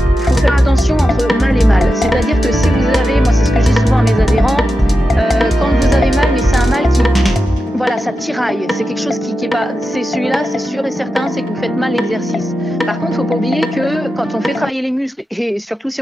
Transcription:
Already playing: F1 F3 F4 G4 A#4 D#5
0.07 kick
0.17 closed hi-hat
0.19 closed hi-hat
0.22 closed hi-hat
0.24 closed hi-hat
0.27 C2, closed hi-hat, high bongo
0.30 closed hi-hat
0.32 closed hi-hat
0.35 cross-stick, closed hi-hat
0.37 kick, closed hi-hat
0.48 cross-stick
0.58 kick, closed hi-hat
0.78 kick, closed hi-hat, high bongo
0.89 A1 A3, kick
0.99 E2 B3 E4, closed hi-hat
1.09 A1 D4, kick, high bongo
1.19 closed hi-hat
1.30 G3, cross-stick
1.40 A3, kick, closed hi-hat
1.50 A1 G3
1.61 kick, closed hi-hat
1.71 A3
1.81 E1 B3, closed hi-hat, high bongo
1.94 D5
2.02 D4, kick, closed hi-hat, high bongo
2.04 kick, high bongo
2.07 kick, high bongo
2.09 G3, kick
2.12 kick, cross-stick, high bongo
2.15 kick, high bongo
2.17 kick, high bongo
2.20 A3, kick, closed hi-hat
2.33 kick
2.37 B4
2.43 B3, closed hi-hat
2.53 A1 D4, kick
2.63 E2, cross-stick, closed hi-hat
2.74 A1 G3, kick
2.84 A3
2.94 G3, kick, cross-stick, closed hi-hat
3.05 closed hi-hat
3.15 A1 A3
3.25 B3, kick, closed hi-hat
3.46 D4, kick, closed hi-hat
3.56 G3, high bongo
3.66 A2 A3, kick, cross-stick, closed hi-hat
3.76 cross-stick
3.87 B3, kick, closed hi-hat
3.97 D4
4.07 closed hi-hat, high bongo
4.17 F1 F3 G3, kick
4.28 C2 A#3, cross-stick, closed hi-hat
4.38 F1 G3, kick, high bongo
4.48 D#5, closed hi-hat
4.59 A#3, kick, cross-stick
4.66 C4 F4, closed hi-hat
4.79 F1, kick
4.89 D#4, closed hi-hat
4.99 G3 A#4
5.10 C2 A#3, kick, closed hi-hat, high bongo
5.12 kick
5.15 kick
5.18 kick
5.30 C4, kick, closed hi-hat, high bongo
5.41 D#4, cross-stick
5.51 kick, closed hi-hat
5.62 G3
5.72 A#3, kick
5.82 F1 G3, closed hi-hat
5.92 C2, cross-stick, closed hi-hat
6.02 F1 A#3, kick, high bongo
6.09 C4, kick, closed hi-hat
6.16 kick
6.23 kick, cross-stick
6.33 D#4
6.38 closed hi-hat
6.44 F1 G3, kick
6.54 A#3, closed hi-hat
6.57 closed hi-hat
6.61 closed hi-hat
6.64 closed hi-hat
6.67 closed hi-hat
6.71 closed hi-hat
6.74 C4, closed hi-hat
6.84 C2 F4, high bongo
6.95 closed hi-hat
7.00 cross-stick
7.05 A#3, cross-stick
7.15 D#4, snare, closed hi-hat
7.26 D#1 C4, snare
7.36 closed hi-hat, mid tom, high bongo
7.46 G3 A3, kick
7.50 kick
7.53 kick
7.62 E4
7.67 A3
7.77 B3
7.87 cross-stick
7.97 D4, high bongo
8.08 G3
8.18 A3
8.29 D5
8.39 B3
8.49 D4, high bongo
8.69 G3 B4, cross-stick
8.80 A3
8.90 G3
9.11 A3, high bongo
9.21 B3
9.41 D4
9.52 G3, cross-stick
9.62 A3, high bongo
9.82 B3
9.93 D4
10.13 G3, high bongo
10.23 A3
10.34 G3, cross-stick
10.44 high bongo
10.54 A3, high bongo
10.65 B3
10.75 F3
10.82 D#4 F4
10.96 G3
11.06 A#3
11.16 cross-stick
11.26 C4 A#4, high bongo
11.37 D#4
11.57 G3
11.67 A#3
11.76 G3 D#5
11.98 A#3, cross-stick
12.09 C4
12.29 D#4
12.34 high bongo
12.39 G3
12.50 A#3
12.70 C4
12.80 D#4, cross-stick
12.91 high bongo
13.01 G3
13.11 A#3
13.22 G3
13.32 high bongo
13.42 A#3
13.52 D#4, high bongo
13.63 cross-stick
13.73 G3, high bongo
13.80 F4, high bongo
13.83 high bongo
13.87 high bongo
13.93 F4
14.04 A3
14.14 B3
14.24 D4
14.44 G3 E4, cross-stick
14.55 A3, high bongo
14.65 G3

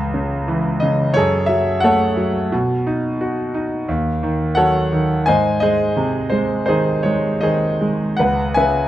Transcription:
Already playing: C#2
0.14 C#3
0.48 E3
0.80 C#3 D#5
1.14 F#2 G#4 A4 C#5
1.46 F#3 E5
1.80 A3 A4 C#5 F#5
2.17 F#3
2.52 B2
2.87 D#4
3.21 F#4
3.54 D#4
3.88 D#2
4.23 D#3
4.55 F#3 A4 C#5 F#5
4.93 D#3
5.26 G#2 C5 D#5 G#5
5.60 G#3 G#4 C5 D#5
5.97 C3
6.30 G#3 C5
6.66 D#3 D#4 G#4 C5
7.03 G#3 C#5
7.41 D#3 G#4 C5 D#5
7.81 G#3
8.17 C#2 B4 F#5
8.54 C#3 B4 E5 G#5

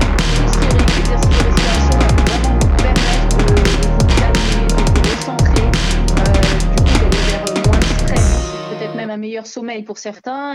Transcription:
Already playing: D#3 F#3 F4 G#4
0.01 D#1, kick, snare, closed hi-hat
0.19 snare, closed hi-hat
0.36 D#1, closed hi-hat
0.53 closed hi-hat
0.62 snare, closed hi-hat
0.71 kick, closed hi-hat
0.79 snare, closed hi-hat
0.88 D#1, snare, closed hi-hat
0.97 snare
1.05 closed hi-hat
1.23 D#1, kick, closed hi-hat
1.31 snare
1.40 kick, snare, closed hi-hat
1.57 snare, closed hi-hat
1.75 C#2, closed hi-hat
1.92 A#1, closed hi-hat
2.01 snare, closed hi-hat
2.09 kick, closed hi-hat
2.18 snare, closed hi-hat
2.27 A#1, snare, closed hi-hat
2.35 snare
2.44 closed hi-hat
2.61 D#1 A#4, kick, closed hi-hat
2.79 D#1, kick, snare, closed hi-hat
2.96 snare, closed hi-hat
3.13 D#1, closed hi-hat
3.31 closed hi-hat
3.39 snare, closed hi-hat
3.48 kick, closed hi-hat
3.57 snare, closed hi-hat
3.65 D#1, snare, closed hi-hat
3.74 snare
3.83 closed hi-hat
4.00 D#1, kick, closed hi-hat
4.09 snare
4.17 kick, snare, closed hi-hat
4.35 snare, closed hi-hat
4.52 D#1, closed hi-hat
4.69 closed hi-hat
4.78 snare, closed hi-hat
4.87 kick, closed hi-hat
4.96 snare, closed hi-hat
5.04 snare, closed hi-hat
5.13 snare
5.22 closed hi-hat
5.39 D#1 D#5, kick, closed hi-hat
5.56 D#1, kick, snare, closed hi-hat
5.74 snare, closed hi-hat
5.91 D#1, closed hi-hat
6.08 closed hi-hat
6.17 snare, closed hi-hat
6.26 kick, closed hi-hat
6.34 snare, closed hi-hat
6.43 D#1, snare, closed hi-hat
6.52 snare
6.60 closed hi-hat
6.78 D#1, kick, closed hi-hat
6.86 snare
6.95 kick, snare, closed hi-hat
7.12 snare, closed hi-hat
7.30 closed hi-hat
7.47 closed hi-hat
7.56 snare, closed hi-hat
7.64 D#1, kick, closed hi-hat
7.73 snare, closed hi-hat
7.82 snare, closed hi-hat
7.90 snare
7.99 closed hi-hat
8.08 closed hi-hat
8.16 D#1, kick, crash

